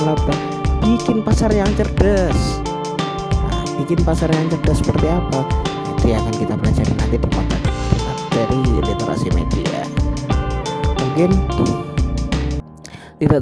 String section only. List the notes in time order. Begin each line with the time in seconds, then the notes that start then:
Already playing: A#3 D5 D6
2.00 F4 C6
7.63 A#3 D5 C6
10.32 D6